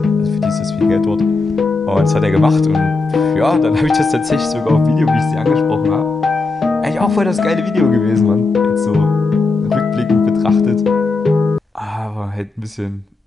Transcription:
<<
  \new Staff \with { instrumentName = "Handpan" } { \time 6/8 \tempo 4. = 52 << { gis'8 e''4. r8 gis'8~ | gis'8 g''4. r8 dis''8~ | dis''8 g''4. r8 dis''8~ | dis''8 e''4. r8 gis'8~ |
gis'8 e''4. r8 gis'8 | } \\ { gis4 e'4 b'4 | dis'4 b'4 g''4 | dis'4 b'4 g''4 | gis4 e'4 b'4 |
gis4 e'4 b'4 | } >> }
  \new Staff \with { instrumentName = "Handpan" } { \clef bass \time 6/8 r4 gis8 gis4 dis8 | dis4 dis'8 dis'4 ais8 | dis4 dis'8 dis'4 ais8 | r4 gis8 gis4 dis8 |
r4 gis8 gis4 dis8 | }
>>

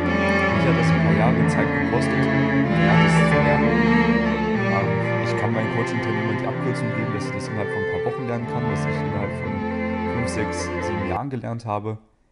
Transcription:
<<
  \new Staff \with { instrumentName = "Cello" } { \time 3/4 \key f \major \tempo 4 = 64 a16 cis'16 e'16 g'16 e'16 cis'16 a16 cis'16 e'16 g'16 e'16 cis'16 | f'16 a'16 d''16 a'16 f'16 a'16 d''16 a'16 g'16 bes'16 d''16 bes'16 | g'16 c''16 g'16 c''16 g'16 c''16 g'16 c''16 g'16 c''16 g'16 c''16 | a'16 c''16 a'16 c''16 a'16 c''16 a'16 c''16 a'16 c''16 a'16 c''16 | }
  \new Staff \with { instrumentName = "Cello" } { \time 3/4 \key f \major cis'4 a8 bes8 a4 | g4 f4 g4 | c'4 \tuplet 3/2 { d'4 c'8 a'4 g'8 } | a4 c'4 d'8 c'8 | }
  \new Staff \with { instrumentName = "Cello" } { \clef bass \time 3/4 \key f \major g8 e4 d8 cis4 | \tuplet 3/2 { e4 d8 bes4 a8 } g16 e16 f8 | f4 e4. r8 | \tuplet 3/2 { d4 c8 a4 g8 } f4 | }
  \new Staff \with { instrumentName = "Cello" } { \clef bass \time 3/4 \key f \major f,2. | d,2 bes,4 | c2. | f,2. | }
>>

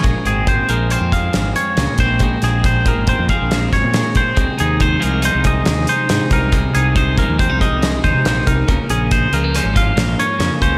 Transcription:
<<
  \new Staff \with { instrumentName = "Clean electric guitar" } { \time 5/4 \key bes \minor \tempo 4 = 139 r8 aes'8 c''8 bes'8 c''8 f''4 des''4 c''8 | r8 aes'8 c''8 bes'8 c''8 f''4 des''4 c''8 | r8 aes'8 c''8 bes'8 c''8 ees''4 c''4 bes'8 | r8 aes'8 c''8 bes'8 c''8 ees''4 c''4 bes'8 |
r8 aes'8 c''8 bes'8 c''8 f''4 des''4 c''8 | }
  \new Staff \with { instrumentName = "Clean electric guitar" } { \clef bass \time 5/4 \key bes \minor << { aes8 c'4 aes8 c'8 aes'8 aes4 aes8 c'8 | aes8 c'4 aes8 c'8 aes'8 aes4 aes8 c'8 | aes8 ees'4 aes8 ees'8 aes'8 aes8 ees'8 aes8 ees'8 | aes8 ees'4 aes8 c'16 ees'16 aes'8 aes8 ees'8 aes8 ees'8 |
bes8 des'4 aes16 bes16 des'8 f'8 bes8 des'8 bes8 des'8 | } \\ { bes,4. f4 f,4. bes,4 | bes,4. f4 f,4. bes,4 | c4. f4 c4. c4 | c4. f4 c4. c4 |
des4. f4 aes,4. des4 | } >> }
  \new Staff \with { instrumentName = "Fingered electric bass" } { \clef bass \time 5/4 \key bes \minor bes,,16 r16 aes,,4 bes,,8. f,8. aes,,8 r8 des,16 r16 bes,,8~ | bes,,8 bes,,4~ bes,,16 aes,,8 f,16 r16 bes,,8. aes,,16 bes,8 r8. | c,16 r16 ees,4 c,8. c,8. ees,8 r8 aes,16 r16 c,8~ | c,8 c,4~ c,16 ees,8 c,16 r16 c,8. ees,16 c16 bes,,8 c,8 |
des,16 r16 bes,,4 des,8. aes,,8. bes,,8 r8 f,16 r16 des,8 | }
  \new DrumStaff \with { instrumentName = "Drums" } \drummode { \time 5/4 <hh bd>8 hh8 <hh bd>8 hh8 hh8 <hh bd>8 <hh sn>8 hh8 <hh sn>8 <hh bd>8 | <hh bd>8 <hh sn>8 <hh bd>8 <hh bd>8 <hh bd>8 <hh bd>8 <hh sn>8 <hh bd sn>8 <hh sn>8 <hh bd>8 | <hh bd>8 hh8 <hh bd>8 hh8 hh8 <hh bd>8 <hh sn>8 hh8 <hh sn>8 <hh bd>8 | <hh bd>8 hh8 <hh bd>8 <hh bd>8 <hh bd>8 <hh bd>8 <hh sn>8 <hh bd>8 <hh sn>8 <hh bd>8 |
<hh bd>8 hh8 <hh bd>8 hh8 <hh sn>8 <hh bd>8 <hh sn>8 hh8 <hh sn>8 <hh bd>8 | }
>>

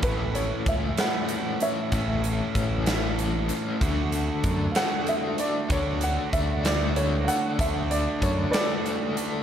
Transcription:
<<
  \new Staff \with { instrumentName = "Upright piano" } { \time 6/8 \key d \lydian \tempo 4. = 64 b'8 cis''8 e''8 fis''4 <cis'' e''>8~ | <cis'' e''>4. r4. | r4. <f'' fis''>8 e''8 d''8 | cis''8 fis''8 e''8 d''8 cis''8 <f'' fis''>8 |
e''8 d''8 cis''8 <b' d''>8 r4 | }
  \new Staff \with { instrumentName = "Overdriven electric guitar" } { \time 6/8 \key d \lydian <a, e a cis'>4 cis'8 a8 e8 cis'8 | a,4 cis'8 a8 e8 cis'8 | d4 d'8 a8 d8 d'8 | d4 d'8 a8 d8 d'8 |
d4 d'8 a8 d8 d'8 | }
  \new Staff \with { instrumentName = "Overdriven electric guitar" } { \time 6/8 \key d \lydian <a, e a cis' e'>4. <a, e a cis' e'>4. | <a, e a cis' e'>4. <a, e a cis' e'>4. | <d a d' fis'>4. <d a d' fis'>4. | <d a d' fis'>4. <d a d' fis'>4. |
<d a d' fis'>4. <d a d' fis'>4. | }
  \new Staff \with { instrumentName = "Picked electric bass" } { \clef bass \time 6/8 \key d \lydian a,,4 cis,8 r4. | a,,4 a,,2 | d,4 fis,8 r4. | d,4 d,2 |
d,4 fis,8 r4. | }
  \new DrumStaff \with { instrumentName = "Drums" } \drummode { \time 6/8 <hh bd>8 hh8 <hh bd>8 <hh sn>8 hh8 hh8 | <hh bd>8 hh8 <hh bd>8 <hh sn>8 hh8 hh8 | <hh bd>8 hh8 <hh bd>8 <hh sn>8 hh8 hh8 | <hh bd>8 hh8 <hh bd>8 <hh sn>8 hh8 hh8 |
<hh bd>8 hh8 <hh bd>8 <hh sn>8 hh8 hh8 | }
>>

